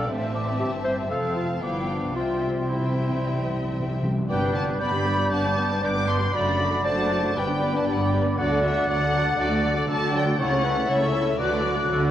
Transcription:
Already playing: F5
0.08 A1 A2 E3 C4 E5 A5
0.35 D5
0.59 G1 G2 G4 E5
0.84 C5
1.10 F1 F2 F3 C4 A4 F5 A5
1.36 F4
1.62 G1 G2 F3 B3 E4 D5 F5 G5
1.89 D4
2.15 C2 C3 G3 C4 F4 C5 E5 G5
2.24 C3
2.32 C3
2.39 C3
2.47 C3
2.55 C3
2.63 C3
2.69 C3 G3 C4 E4 E5 G5
2.79 C3
2.87 C3
2.94 C3
3.02 C3
3.10 C3
3.18 C3
3.26 C3
3.34 C3
3.49 C3
3.57 C3
3.64 C3
3.72 C3
3.80 C3
3.87 C3
3.95 C3
4.03 C3
4.11 C3
4.18 C3
4.28 G1 G2 G3 B3 D4 B4 D5 G5 G6
4.42 G3 B3 D4 B4
4.55 B3 D4 D5 A5
4.68 G3 B3 D4 B4
4.80 G1 G2 G3 B3 D4 D5 B5
4.94 G3 B3 D4 B4
5.07 B3 D4 D5
5.20 G3 B3 D4 B4
5.32 G1 G2 B3 D4 D5 A5
5.45 G3 B3 D4 B4
5.57 B3 D4 D5
5.70 G3 B3 D4 B4
5.82 G1 G2 G3 B3 D4 B4 D5 D6
5.95 G3 B3 D4 B4
6.08 B3 D4 D5 C6
6.20 G3 B3 D4 B4
6.33 F#1 F#2 F#3 A3 D4 F#4 D5 B5 A6
6.46 A3 D4 F#4 F#5
6.59 F#3 D4 F#4 D5
6.72 A3 D4 F#4 F#5
6.84 F#1 F#2 F#3 A3 D4 F#4 C5 D5 A5
6.98 A3 D4 F#4 F#5
7.10 F#3 D4 F#4 D5
7.23 A3 D4 F#4 F#5
7.35 G1 G2 G3 B3 D4 B4 D5 G5 B5
7.48 B3 G4 B4
7.61 G3 D4 B4 D5
7.73 B3 G4 B4 A5
7.86 G1 G2 G3 D4 B4 D5 G5
7.94 F#5
8.00 B3 G4 B4 G5
8.12 G3 D4 B4 D5
8.25 B3 G4 B4
8.38 D2 D3 F#3 A3 D4 F#4 D5 F#5 A6
8.51 A3 F#4 A4 F#5
8.63 F#3 D4 F#4 D5 E5
8.76 A3 F#4 A4 F#5
8.88 D2 D3 F#3 A3 D4 F#4 D5 F#5
9.01 A3 F#4 A4 F#5
9.13 F#3 D4 F#4 D5
9.25 A3 F#4 A4 F#5
9.38 D2 D3 F#3 A3 D4 F#4 D5
9.50 A3 F#4 A4 F#5
9.63 F#3 D4 F#4 D5
9.76 A3 F#4 A4 F#5
9.87 D2 D3 F#3 A3 D4 F#4 A4 D5 A5
10.01 A3 F#4 A4 F#5
10.13 F#3 D4 F#4 D5 G5
10.26 A3 F#4 A4 F#5
10.38 C#2 C#3 A3 C#4 E4 A4 C#5 F#5
10.51 A3 C#4 A4 C#5
10.64 C#4 E4 A4 B4 C#5
10.77 A3 C#4 A4 C#5
10.89 C#2 C#3 A3 C#4 E4 A4 C#5 E5
11.02 A3 C#4 A4 C#5
11.14 C#4 E4 A4 C#5
11.25 A3 C#4 A4 C#5
11.38 D2 D3 F#3 A3 F#4 B4 D5 F#6
11.51 A3 D4 A4 F#5
11.63 F#3 F#4 D5
11.76 A3 D4 A4 F#5
11.88 D2 D3 F#3 F#4 A4 D5
12.01 A3 D4 A4 F#5

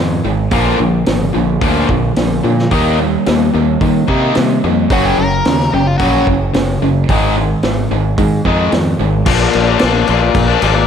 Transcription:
Already playing: F2 G#2
0.00 D#3
0.25 G#1 G#2 D#3
0.51 A#1 A#2 D3 F3 A#3, kick, open hi-hat
0.79 A#1 A#2 D3 F3
1.06 G#1 A#2 D3 F3, snare, open hi-hat
1.33 A#1 A#2 D3 F3
1.61 D2 A#2 D3 F3 A#3, kick, open hi-hat
1.89 A#1 A#2 D3 F3, kick
2.16 A#1 A#2 D3 F3, snare, open hi-hat
2.43 A#2 D3 F3
2.59 snare
2.71 D#2 D#3 G3 A#3 D#4, kick, open hi-hat
2.98 D#3 G3 A#3
3.26 D#2 D#3 G3 A#3, snare, open hi-hat
3.54 D#2 D#3 G3 A#3
3.81 D#3 G3 A#3, kick, open hi-hat
4.08 C3 D#3 G3 A#3 D#4, kick
4.35 C3 D#3 G3 A#3, snare, open hi-hat
4.64 F2 D#3 G3 A#3
4.90 F#1 F#2 C#3 F#3 F#4, kick, open hi-hat
5.05 G4
5.18 F#1 F#2 C#3 A#4
5.45 D#2 F#2 C#3, snare, open hi-hat
5.60 snare
5.73 F#1 F#2 C#3 G4
5.87 F4
5.98 A#1 F#2 C#3 F#3 F#4, kick, open hi-hat
6.27 F#1 F#2 C#3, kick
6.53 F#1 F#2 C#3, snare, open hi-hat
6.82 F#1 F#2 C#3
7.09 G#1 G#2 D#3 G#3, kick, open hi-hat
7.37 G#2 D#3
7.63 G#1 G#2 D#3, snare, open hi-hat
7.91 G#1 G#2 D#3
8.18 G#2 D#3, kick, open hi-hat
8.45 F2 G#2 D#3 G#3, kick
8.72 F2 G#2 D#3, snare, open hi-hat
9.00 G#1 G#2 D#3
9.26 A#1 A#2 F3 A#3 D4, kick, crash
9.53 A#1, crash
9.67 F3 A#3 D4
9.79 A#1 A#2 F3 A#3 D4, snare, crash
10.07 A#1 A#2 F3 A#3 D4, crash
10.22 muted overdriven electric guitar stroke
10.35 A#1, kick, crash
10.47 F3 A#3 D4
10.62 G#1 A#2 F3 A#3 D4, crash
10.75 muted overdriven electric guitar stroke

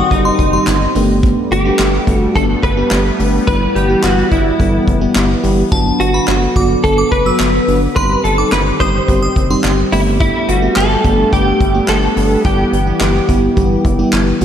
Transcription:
Already playing: D#3 G3 C4 F#4
0.11 G1 G3 C4 D#4 G4, kick, closed hi-hat
0.25 C6
0.39 F#1, kick, closed hi-hat
0.53 G3 C4 D#4 G4 C6
0.67 G1, snare, clap, closed hi-hat
0.95 G1 G3 A3 B3 D4 G4, open hi-hat
1.23 kick, closed hi-hat
1.51 G1 G4, closed hi-hat
1.65 A3 B3 D4 G4
1.79 G1, snare, clap, closed hi-hat
2.07 G1 A3 B3 D4 F#4 A4, kick, closed hi-hat
2.35 G1 A3 B3 D4 G4 A4, kick, closed hi-hat
2.63 G1 B4, kick, closed hi-hat
2.77 A3 B3 D4 G4
2.91 G1, snare, clap, closed hi-hat
3.19 G1 A3 B3 D4 G4, open hi-hat
3.47 G1 E3 G3 B3 E4 G4 B4, kick, closed hi-hat
3.75 G1 G4, closed hi-hat
3.89 G3 B3 E4 G4
4.04 G1 F#4, snare, clap, closed hi-hat
4.31 G1 G3 B3 E4 G4, kick, closed hi-hat
4.59 G1 G3 B3 E4 A4, kick, closed hi-hat
4.87 F#1, kick, closed hi-hat
5.01 G3 B3 E4 G4
5.16 G1, snare, clap, closed hi-hat
5.43 G1 G3 B3 E4 G4, open hi-hat
5.71 G1 D3 F#3 B3 D4 F#4 A5, kick, closed hi-hat
6.00 G1 F#4, closed hi-hat
6.14 F#3 B3 D4 F#4 B5
6.28 G1, snare, clap, closed hi-hat
6.56 G1 F#3 B3 D4 F#4 D6, kick, closed hi-hat
6.84 G1 F#3 B3 D4 A4, kick, closed hi-hat
6.98 D6
7.12 F#1 B4, kick, closed hi-hat
7.26 F#3 B3 D4 F#4 E6
7.40 G1, snare, clap, closed hi-hat
7.68 G1 F#3 B3 D4 F#4, open hi-hat
7.96 G1 D#3 G3 C4 D#4 G4 B4 C6, kick, closed hi-hat
8.24 G1 A4, closed hi-hat
8.38 G3 C4 D#4 G4 D6
8.52 G1 B4, snare, clap, closed hi-hat
8.80 G1 G3 C4 D#4 G4 C5 D#6, kick, closed hi-hat
9.08 G1 G3 C4 D#4 G4, kick, closed hi-hat
9.22 D#6
9.36 F#1, kick, closed hi-hat
9.50 G3 C4 D#4 G4 C6
9.64 G1, snare, clap, closed hi-hat
9.92 G1 A3 B3 D4 E4 G4, open hi-hat
10.20 E4, kick, closed hi-hat
10.49 G1 F#4, closed hi-hat
10.62 A3 B3 D4 G4
10.76 G1 A4, snare, clap, closed hi-hat
11.04 G1 A3 B3 D4 G4, kick, closed hi-hat
11.33 G1 A3 B3 D4 G4, kick, closed hi-hat
11.60 G1, kick, closed hi-hat
11.74 A3 B3 D4 G4
11.88 G1 A4, snare, clap, closed hi-hat
12.16 G1 A3 B3 D4 G4, open hi-hat
12.45 G1 E3 G3 B3 E4 G4, kick, closed hi-hat
12.73 G1, closed hi-hat
12.87 G3 B3 E4 G4
13.01 G1, snare, clap, closed hi-hat
13.29 G1 G3 B3 E4 G4, kick, closed hi-hat
13.57 G1 G3 B3 E4 G4, kick, closed hi-hat
13.85 F#1 E5, kick, closed hi-hat
13.99 G3 B3 E4 G4 G5
14.13 G1 A5, snare, clap, closed hi-hat
14.41 G1 G3 B3 E4 F#4 G5, open hi-hat

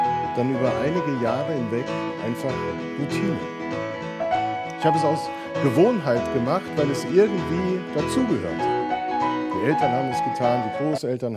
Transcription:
Already playing: G#5
0.03 E2 B2 E3 G#3 B3 E4
0.23 E3 G#3 B3 E4
0.34 E3 G#3 B3 E4
0.53 E3 G#3 B3 E4 C#5
0.64 E2 B2 E3 G#3 B3 E4 C#5
0.84 E3 G#3 B3 E4
0.95 E3 G#3 B3 E4 B4
1.14 E3 G#3 B3 E4
1.25 A2 E3 A3 C#4 E4 E5
1.45 A3 C#4 E4
1.56 E3 A3 C#4 E4
1.77 A3 C#4 E4
1.86 A2 E3 A3 C#4 E4
2.07 A3 C#4 E4
2.17 E3 A3 C#4 E4
2.38 A3 C#4 E4
2.48 E2 B2 E3 G#3 B3 E4
2.68 E3 G#3 B3 E4
2.78 E3 G#3 B3 E4
2.98 E3 G#3 B3 E4
3.09 E2 B2 E3 G#3 B3 E4
3.28 E3 G#3 B3 E4
3.39 E3 G#3 B3 E4
3.60 E3 G#3 B3 E4
3.71 A2 E3 A3 C#4 E4
3.90 A3 C#4 E4
4.00 E3 A3 C#4 E4
4.20 A3 C#4 E4 E5
4.31 A2 E3 A3 C#4 E4 F#5
4.52 A3 C#4 E4
4.63 E3 A3 C#4 E4
4.82 C#4 E4 G#5
4.87 A3
4.93 A2 E3 A3 C#4 E4
5.13 A3 C#4 E4
5.23 E3 A3 C#4 E4
5.43 A3 C#4 E4 C#5
5.54 A2 E3 A3 C#4 E4 C#5
5.73 A3 C#4 E4
5.84 E3 A3 C#4 E4 B4
6.04 A3 C#4 E4
6.15 E2 B2 E3 G#3 B3 E4 E5
6.35 E3 G#3 B3 E4
6.46 E3 G#3 B3 E4
6.65 E3 G#3 B3 E4
6.77 E2 B2 E3 G#3 B3 E4
6.96 E3 G#3 B3 E4
7.06 E3 G#3 B3 E4
7.26 E3 G#3 B3 E4
7.37 E2 B2 E3 G#3 B3 E4
7.56 E3 G#3 B3 E4
7.67 E3 G#3 B3 E4
7.87 E3 G#3 B3 E4
7.98 E2 B2 E3 G#3 B3 E4
8.17 E3 G#3 B3 E4
8.28 E3 G#3 B3 E4
8.48 E3 G#3 B3 E4
8.59 B2 F#3 B3 D#4 F#4 G#5
8.78 B3 D#4 F#4
8.89 F#3 B3 D#4 F#4 F#5
9.08 B3 D#4 F#4 G#5
9.20 B2 F#3 B3 D#4 F#4 B5
9.40 B3 D#4 F#4
9.50 F#3 B3 D#4 F#4 B5
9.69 B3 D#4 F#4 G#5
9.80 A2 E3 A3 C#4 A4 F#5
10.00 A3 C#4 A4
10.11 E3 A3 C#4 A4 G#5
10.31 A3 C#4 A4
10.42 A2 E3 A3 C#4 A4 F#5
10.62 A3 C#4 A4
10.72 E3 A3 C#4 A4 C#5
10.92 C#4 A4 E5

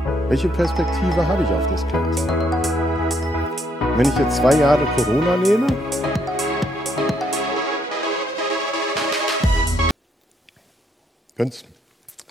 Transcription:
0.05 C#2 C#3 C#4 E4 A4 B4 E5
0.65 G#5
0.76 G#5
0.88 G#5
1.00 swell
1.12 G#5
1.93 E2 E3 B3 E4 G#4 B4 E5 B5, riser
2.17 C#5, open hi-hat
2.28 E2 E3 B3 E4 G#4 B4 C#5 E5
2.40 E5
2.52 F#5
2.64 E2 E4 G#4 B4, open hi-hat
2.99 E2 E4 G#4 B4
3.11 G#5, open hi-hat
3.23 G#5
3.34 E2 E4 G#4 B4
3.58 open hi-hat
3.80 B1 B2 B3 D#4 F#4 B4 D#5 F#5 D#6
4.04 G#5, open hi-hat
4.15 B1 B2 B3 D#4 F#4 B4 C#5 F#5
4.40 F#5
4.51 B1 D#4 F#4 B4 F#5, open hi-hat
4.86 B1 D#4 F#4 B4
4.98 open hi-hat
5.21 B1 D#4 F#4 B4
5.45 open hi-hat
5.68 C#2 C#3 C#4 E4 G#4 C#5 C#6, kick
5.92 C#5, open hi-hat
6.02 C#2 C#3 C#4 E4 G#4 C#5 D#5 E5
6.15 E5, kick
6.27 F#5
6.39 C#2 E4 G#4 C#5, open hi-hat
6.62 C#2 C#3 C#4 E4 G#4 C#5, kick
6.86 C#5, open hi-hat
6.96 C#2 C#3 C#4 E4 G#4 C#5 D#5 E5
7.09 E5, kick
7.21 F#5
7.33 C#2 E4 G#4 C#5, open hi-hat
7.56 E4 G#4 C#5
7.91 E4 G#4 D#5
8.03 E4 G#4 C#5
8.38 E4 G#4 D#5
8.50 E4 G#4 C#5
8.73 E4 G#4 C#5
8.97 E4 G#4 C#5, snare
9.12 snare
9.20 E4 G#4 C#5
9.28 snare
9.44 E2 E4 G#4 B4 E5 B5, kick, crash, impact
9.67 open hi-hat
9.79 E2 E4 G#4 C#5 C#6

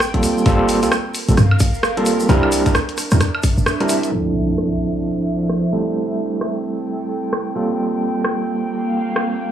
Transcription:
Already playing: A1 C4 A4 G5
0.00 cross-stick, shaker
0.14 G3 A#3 C4 F4 A4, kick, closed hi-hat
0.23 open hi-hat, shaker
0.38 shaker
0.46 G1 G3 A#3 C4 F4 A4, kick, closed hi-hat, shaker
0.69 open hi-hat, shaker
0.83 D2 G3 A#3 C4 F4 A4, closed hi-hat, shaker
0.92 A#4, cross-stick, shaker
1.14 F5, open hi-hat, shaker
1.29 A#1 G3 A#3 C4 F4 A4, closed hi-hat, shaker
1.37 G2, cross-stick, closed hi-hat, shaker
1.51 high woodblock
1.60 G1, kick, open hi-hat, shaker
1.74 shaker
1.83 cross-stick, shaker
1.97 G3 A#3 C4 F4 A4, closed hi-hat
2.06 open hi-hat, shaker
2.20 shaker
2.29 C2 G3 C4 D4 E4 A#4, closed hi-hat, shaker
2.43 high woodblock
2.52 open hi-hat, shaker
2.66 G1 G3 C4 D4 E4 A#4, kick, closed hi-hat, shaker
2.75 cross-stick, shaker
2.89 closed hi-hat
2.98 cross-stick, open hi-hat, shaker
3.11 E2 G3 C4 D4 E4 A#4 E5, cross-stick, closed hi-hat, shaker
3.20 cross-stick, closed hi-hat, shaker
3.35 high woodblock
3.43 kick, open hi-hat, shaker
3.58 G1, shaker
3.66 cross-stick, shaker
3.80 G3 C4 D4 E4 A#4, closed hi-hat
3.89 open hi-hat, shaker
4.03 closed hi-hat, shaker
4.12 F3 C4 D4 E4 A4, crash, impact
4.44 C5
4.58 F3, cross-stick
5.49 cross-stick
5.73 G3 A3 C4 E4 A4
6.36 G5
6.41 A4, cross-stick
7.33 cross-stick
7.56 G3 A#3 C4 F4 A4
8.10 A#3
8.24 cross-stick
8.49 F5
9.16 cross-stick

